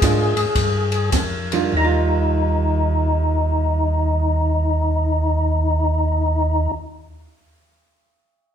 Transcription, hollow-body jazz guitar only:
0.03 0.33 G#3 medium
0.03 0.34 D4 medium
0.03 0.33 F4 medium
1.53 1.71 D#3 soft
1.53 1.73 G3 medium
1.53 1.73 D4 soft
1.53 1.73 F4 medium
1.72 6.70 D#3 medium
1.77 6.75 G3 medium
1.84 6.83 F4 medium

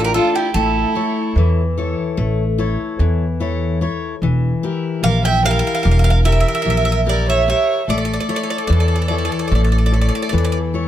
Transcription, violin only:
0.04 0.14 G4 medium
0.14 0.33 F4 medium
0.35 0.54 E4 medium
0.57 1.44 E4 medium
5.05 5.23 A#4 medium
5.25 5.43 E5 medium
5.45 6.22 A#4 medium
6.26 7.03 A#4 medium
7.08 7.27 A#4 medium
7.28 7.47 C#5 medium
7.48 7.86 C#5 medium
7.91 10.71 A4 medium

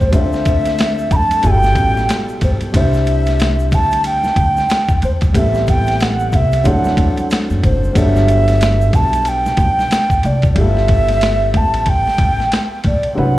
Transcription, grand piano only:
0.00 0.10 C4 soft
0.00 0.13 E4 soft
0.00 0.13 G4 soft
0.00 0.13 C5 medium
0.11 1.39 A3 medium
0.11 1.40 C4 medium
0.11 1.41 D4 medium
0.11 1.41 F4 medium
0.15 1.42 C5 medium
1.41 2.71 B2 medium
1.41 2.70 G3 medium
1.41 2.71 E4 medium
1.41 2.72 F4 medium
1.46 2.72 A4 medium
2.72 5.29 G3 medium
2.72 5.30 C4 soft
2.72 5.31 D4 medium
2.72 5.31 E4 medium
2.76 5.32 C5 medium
5.32 6.61 G3 medium
5.32 6.62 B3 medium
5.32 6.62 C4 medium
5.32 6.63 E4 soft
5.37 6.63 A4 medium
6.64 7.92 F#3 medium
6.64 7.92 C4 medium
6.64 7.93 D4 medium
6.64 7.93 E4 medium
6.64 7.94 A4 medium
7.93 10.52 F#3 medium
7.93 10.51 G3 medium
7.93 10.52 B3 medium
7.93 10.52 D4 medium
7.97 10.53 A4 medium
10.54 13.12 G3 medium
10.54 10.63 A3 soft
10.54 13.13 E4 medium
10.54 13.14 F4 medium
10.59 13.16 B3 medium
10.59 13.14 A4 medium
13.14 13.38 F#3 medium
13.14 13.38 C4 medium
13.14 13.38 D4 medium
13.14 13.38 E4 medium
13.18 13.38 B4 medium

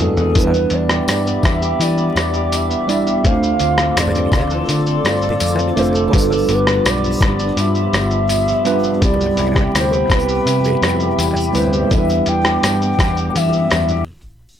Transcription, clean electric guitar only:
0.00 0.36 E3 medium
0.00 0.54 B3 medium
0.00 0.73 D4 medium
0.00 0.17 G#4 medium
0.18 0.43 G#4 medium
0.36 1.78 E3 medium
0.55 1.25 B3 medium
0.73 1.07 D4 medium
0.90 1.60 G4 medium
1.08 1.44 D4 medium
1.26 1.97 B3 medium
1.44 2.16 D4 medium
1.62 2.33 G4 medium
1.80 3.31 E3 medium
1.99 2.69 B3 medium
2.17 2.51 D4 medium
2.34 3.05 G4 medium
2.52 2.87 D4 medium
2.70 3.31 B3 medium
2.87 3.45 D4 medium
3.07 3.32 G4 medium
3.24 4.68 D3 medium
3.42 4.14 C4 medium
3.60 3.96 F4 medium
3.78 4.50 A4 medium
3.96 4.32 F4 medium
4.15 4.86 C4 medium
4.33 5.05 F4 medium
4.51 5.22 A4 medium
4.68 8.18 D3 medium
4.87 5.57 C4 medium
5.05 5.41 F4 medium
5.24 5.93 A4 medium
5.41 5.76 F4 medium
5.59 6.20 C4 medium
5.77 6.52 F4 medium
5.95 6.20 A4 medium
6.12 7.56 G2 medium
6.31 7.02 F3 medium
6.49 6.85 B3 medium
6.67 7.38 D4 medium
6.86 7.22 B3 medium
7.04 7.75 F3 medium
7.22 7.94 B3 medium
7.40 8.11 D4 medium
7.57 9.09 G2 medium
7.76 8.47 F3 medium
7.94 8.30 B3 medium
8.12 8.84 D4 medium
8.30 8.68 B3 medium
8.48 9.09 F3 medium
8.68 9.21 B3 medium
8.86 9.10 D4 medium
9.03 10.46 C3 medium
9.21 9.94 B3 medium
9.39 9.75 E4 medium
9.57 10.29 G4 medium
9.76 10.11 E4 medium
9.94 10.66 B3 medium
10.11 10.84 E4 medium
10.29 11.02 G4 medium
10.48 11.99 C3 medium
10.66 12.11 B3 medium
10.84 11.20 E4 medium
11.02 11.74 G4 medium
11.20 11.56 E4 medium
11.56 12.28 E4 medium
11.74 12.47 G4 medium
11.93 13.36 E3 medium
12.11 12.82 B3 medium
12.29 12.65 D4 medium
12.47 13.17 G4 medium
12.66 13.00 D4 medium
12.83 13.52 B3 medium
13.00 13.72 D4 medium
13.18 13.90 G4 medium
13.37 14.05 E3 medium
13.54 14.05 B3 medium
13.72 14.05 D4 medium
13.91 14.05 G4 medium

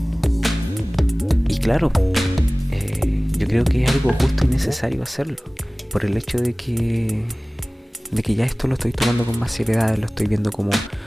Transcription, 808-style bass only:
0.00 0.21 A1 loud
0.24 0.68 A1 loud
0.66 0.84 A2 loud
0.83 0.98 A1 loud
0.99 1.22 A1 loud
1.20 1.30 A2 loud
1.31 1.92 F#1 loud
1.95 2.36 F#2 loud
2.38 2.79 F#1 loud
3.02 3.47 G#1 loud
3.45 3.57 B2 loud
3.56 3.66 G#1 loud
3.66 4.18 G#1 loud
4.20 4.41 G#1 loud
4.41 4.64 G#1 loud
4.63 4.73 D#3 loud

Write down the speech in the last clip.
Y claro, eh, yo creo que es algo justo y necesario hacerlo. Por el hecho de que, de que ya esto lo estoy tomando con más seriedad, lo estoy viendo como